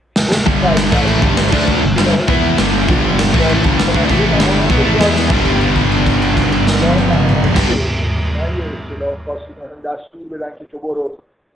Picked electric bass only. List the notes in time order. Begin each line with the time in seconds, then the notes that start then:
0.47 G1
0.92 A1
1.22 G1
1.52 D2
1.83 G1
1.98 G1
2.28 E2
2.58 G1
2.88 G1
3.34 A1
3.64 G1
3.95 D2
4.10 A1
4.39 G1
4.70 B1
4.84 A1
5.00 E2
5.30 G1
7.56 G1